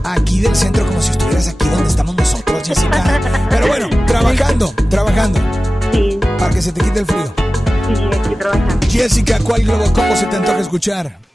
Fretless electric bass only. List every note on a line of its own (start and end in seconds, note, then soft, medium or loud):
0.17 0.41 G#1 medium
0.45 0.70 F#1 loud
0.74 1.24 F#1 loud
1.61 2.00 G#1 loud
2.76 3.01 F#1 loud
3.05 3.44 F#1 loud
3.91 4.16 E1 loud
4.20 4.60 E1 loud
4.78 5.03 G#1 medium
5.07 5.32 F#1 medium
5.36 5.86 F#1 loud
6.22 6.62 G#1 loud
7.38 7.63 F#1 loud
7.66 8.06 F#1 loud
8.53 8.78 E1 medium
8.82 8.96 E1 loud
9.11 9.25 G#1 medium
9.27 9.38 F#1 medium
9.56 9.67 G#1 medium
9.85 9.96 E1 medium